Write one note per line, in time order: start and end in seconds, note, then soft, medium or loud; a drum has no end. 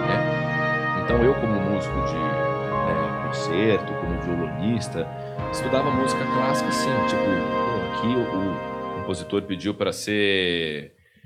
0.00 1.06 C2 loud
0.00 0.54 C3 medium
0.00 1.08 D#3 medium
0.00 1.10 D#3 medium
0.00 1.08 A#3 medium
0.00 1.08 D#4 medium
0.00 1.10 A#4 medium
0.00 2.67 A#4 soft
0.00 1.08 D#5 medium
0.00 1.09 D#5 medium
0.00 1.08 D#5 loud
0.00 1.10 G5 medium
0.00 2.67 C6 medium
0.55 1.08 C3 medium
1.09 5.14 C2 medium
1.09 1.62 C3 medium
1.09 4.31 C#3 medium
1.09 5.03 D#3 medium
1.09 5.18 G#3 medium
1.09 5.06 G#3 medium
1.09 5.14 D#4 medium
1.09 5.39 G#4 soft
1.09 4.27 C#5 medium
1.09 4.31 C#5 medium
1.09 5.34 D#5 soft
1.09 5.39 F5 soft
1.09 taiko loud
1.63 2.16 C3 soft
1.63 taiko mid medium
1.90 taiko medium
2.17 2.69 C3 medium
2.70 3.22 C3 soft
2.70 5.35 C6 medium
2.70 taiko medium
3.23 3.75 C3 medium
3.77 4.29 C3 medium
4.04 taiko medium
4.30 4.83 C3 soft
4.84 5.42 C3 soft
5.38 8.91 C2 medium
5.38 8.91 D#3 medium
5.38 8.91 A#3 medium
5.38 8.91 C4 medium
5.38 8.91 D#4 medium
5.38 8.93 G4 medium
5.38 8.93 A#4 medium
5.38 8.91 C5 loud
5.38 8.91 C5 medium
5.38 8.93 D#5 medium
5.38 7.38 G6 medium
5.38 7.38 G#6 medium
5.38 impact medium
7.38 8.03 G6 medium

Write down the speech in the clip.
né? Então eu como músico de é, concerto, como violonista, estudava música clássica, sim. Tipo, pô, aqui o, o compositor pediu para ser